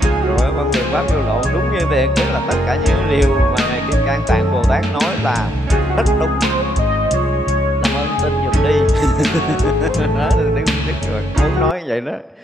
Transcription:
0.00 fingered electric bass C#2, steel-string acoustic guitar C#3 F3 G#3 C4, synth keys C#4 D#4 F4, kick, closed hi-hat
0.04 soft synth lead G#4, synth keys G#4
0.22 soft synth lead F#4
0.37 steel-string acoustic guitar F3 G#3 C4, soft synth lead G#4, kick, closed hi-hat
0.72 steel-string acoustic guitar C#3 F3 G#3 C4, soft synth lead C5, snare, closed hi-hat
0.93 soft synth lead C#5
1.08 fingered electric bass G#1, steel-string acoustic guitar F3 G#3 C4, soft synth lead D#5, kick, closed hi-hat
1.43 fingered electric bass C2, steel-string acoustic guitar F3 G#3, soft synth lead C#5, closed hi-hat
1.80 fingered electric bass C#2, steel-string acoustic guitar F3 G#3, closed hi-hat
2.15 steel-string acoustic guitar C#3 F3 G#3 C4, soft synth lead A#4, snare, closed hi-hat
2.49 fingered electric bass F1, steel-string acoustic guitar G#3 C4, synth keys C4 D#4 F4 G#4, closed hi-hat
2.53 steel-string acoustic guitar F3
2.84 fingered electric bass F#1, steel-string acoustic guitar F#2, synth keys A3 C#4 D#4, kick, closed hi-hat
2.88 steel-string acoustic guitar D#3 A3 C#4, soft synth lead A4, synth keys G#5
3.21 steel-string acoustic guitar D#3 A3 C#4, soft synth lead C#5, kick, closed hi-hat
3.39 kick
3.57 steel-string acoustic guitar F#2 D#3 A3 C#4, soft synth lead D#5, snare, closed hi-hat
3.92 fingered electric bass A1, steel-string acoustic guitar D#3 A3 C#4, soft synth lead C#5, kick, closed hi-hat
4.27 steel-string acoustic guitar F#2 D#3 A3 C#4, fingered electric bass F#2, soft synth lead A4, kick, closed hi-hat
4.63 fingered electric bass F#2, steel-string acoustic guitar D#3 A3 C#4, kick, closed hi-hat
4.83 snare
4.99 steel-string acoustic guitar F#2 D#3 A3 C#4, snare, closed hi-hat
5.18 fingered electric bass A2
5.34 fingered electric bass A1, steel-string acoustic guitar D#3 A3 C#4, closed hi-hat
5.53 fingered electric bass C2
5.67 fingered electric bass C#2, steel-string acoustic guitar C#3 F3 G#3 C4, synth keys C#4 D#4 F4, kick, closed hi-hat
5.72 synth keys F#4, soft synth lead G#4
5.79 synth keys G#4
5.89 soft synth lead F#4
6.05 steel-string acoustic guitar F3 G#3 C4, soft synth lead G#4, kick, closed hi-hat
6.40 steel-string acoustic guitar C#3 F3 G#3 C4, soft synth lead C5, snare, closed hi-hat
6.61 soft synth lead C#5
6.76 fingered electric bass G#1, steel-string acoustic guitar F3 G#3 C4, soft synth lead D#5, kick, closed hi-hat
7.11 fingered electric bass C2, steel-string acoustic guitar F3 G#3, soft synth lead C#5, closed hi-hat
7.47 fingered electric bass C#2, steel-string acoustic guitar F3 G#3, closed hi-hat
7.82 steel-string acoustic guitar C#3 F3 G#3 C4, snare, closed hi-hat
7.87 soft synth lead G#4
8.17 fingered electric bass F1, steel-string acoustic guitar F3 G#3 C4, closed hi-hat
8.51 fingered electric bass F#1, steel-string acoustic guitar F#2 D#3 A3 C#4, synth keys A3 C#4 D#4, kick, closed hi-hat
8.56 soft synth lead A4, synth keys G#5
8.88 steel-string acoustic guitar D#3 A3 C#4, kick, closed hi-hat
8.93 soft synth lead A4
9.06 kick
9.23 steel-string acoustic guitar F#2 D#3 A3 C#4, snare, closed hi-hat
9.29 soft synth lead F#4
9.58 fingered electric bass G#1, steel-string acoustic guitar D#3 A3 C#4, kick, closed hi-hat
9.63 soft synth lead G#4
9.88 soft synth lead C5
9.94 fingered electric bass A1, steel-string acoustic guitar F#2 D#3 A3 C#4, closed hi-hat
9.98 soft synth lead A4
10.30 fingered electric bass A1, steel-string acoustic guitar D#3 A3 C#4, kick, closed hi-hat
10.65 fingered electric bass C#2, steel-string acoustic guitar F#2 D#3 A3 C#4, snare, closed hi-hat
11.01 fingered electric bass F#1, steel-string acoustic guitar D#3 A3 C#4, closed hi-hat
11.35 fingered electric bass C#2, steel-string acoustic guitar C#3 F3 G#3 C4, synth keys C#4 D#4 F4, soft synth lead G#4, kick, closed hi-hat
11.40 synth keys G#4
11.55 soft synth lead F#4

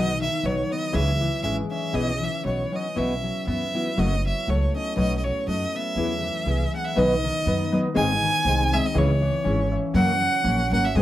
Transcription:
Already playing: upright bass B1, nylon-string guitar B2 F#3 B3 D#4 F#4, harp D#3 B3, violin D#5
0.21 harp D#3, violin E5
0.44 upright bass B1, nylon-string guitar F#3 B3 D#4 F#4, harp F#3, violin C#5
0.70 harp B3, violin D#5
0.92 upright bass C#2, nylon-string guitar C#3 E3 C#4 E4 G#4, harp E3, violin E5
1.21 harp E3
1.43 upright bass G#1, nylon-string guitar E3 C#4 E4 G#4, harp G#3, violin E5
1.71 harp C#4, violin E5
1.93 upright bass B1, nylon-string guitar B2 E3 B3 E4 G#4, harp E3, violin D#5
2.22 harp E3, violin E5
2.43 upright bass B1, nylon-string guitar F#3 C#4 D#4 F#4, harp B3, violin C#5
2.72 nylon-string guitar F#3 C#4 D#4 F#4, harp C#4, violin D#5
2.96 upright bass B1, nylon-string guitar B2 E3 B3 E4 F#4, harp F#3, violin E5
3.24 harp F#3
3.47 upright bass F#2, nylon-string guitar E3 B3 E4 F#4, harp B3, violin E5
3.74 nylon-string guitar E3 B3 E4 F#4, harp E4
3.97 upright bass F#1, nylon-string guitar F#2 C#3 F#3 A3 C#4 F#4, harp F#3, violin D#5
4.26 harp F#3, violin E5
4.47 upright bass C#2, nylon-string guitar F#3 A3 C#4 F#4, harp A3, violin C#5
4.76 harp C#4, violin D#5
4.96 upright bass B1, nylon-string guitar B2 F#3 A3 D#4 F#4, harp F#3, violin D#5
5.18 violin D#5
5.24 harp F#3, violin C#5
5.47 upright bass F#2, nylon-string guitar F#3 A3 D#4 F#4, harp A3, violin D#5
5.75 harp B3, violin E5
5.96 upright bass E2, nylon-string guitar E3 B3 E4 G#4, harp E3
6.24 harp E3
6.46 upright bass C2, nylon-string guitar E3 B3 E4 G#4, harp G#3
6.74 harp B3, violin F#5
6.85 violin E5
6.96 upright bass B1, nylon-string guitar B2 F#3 B3 D#4 B4, harp D#3, violin D#5
7.24 harp D#3
7.46 upright bass F#2, nylon-string guitar F#3 B3 D#4 B4, harp B3
7.72 nylon-string guitar F#3 B3 D#4 B4, harp D#5
7.94 upright bass G#1, nylon-string guitar G#2 D#3 G#3 C4 D#4 G#4, harp D#3, violin G#5
8.23 harp D#3
8.45 upright bass C2, nylon-string guitar G#3 C4 D#4 G#4, harp C4
8.73 nylon-string guitar G#3 C4 D#4 G#4, harp D#5, violin E5
8.86 violin D#5
8.94 upright bass C#2, nylon-string guitar C#3 E3 C#4 E4 G#4, harp E3
8.98 violin C#5
9.22 harp E3
9.44 upright bass G#1, nylon-string guitar E3 C#4 E4 G#4, harp C#4
9.72 harp E5
9.94 upright bass F#2, nylon-string guitar F#2 C#3 F#3 A#3 C#4 A#4, harp F#3, violin F#5
10.21 harp F#3
10.43 upright bass A#1, nylon-string guitar F#3 A#3 C#4 A#4, harp C#4
10.71 upright bass G#1, nylon-string guitar F#3 A#3 C#4 A#4, harp F#5, violin F#5
10.85 violin E5
10.95 upright bass G#2, nylon-string guitar G#2 D#3 G#3 B3 D#4 G#4, harp G#3, violin D#5

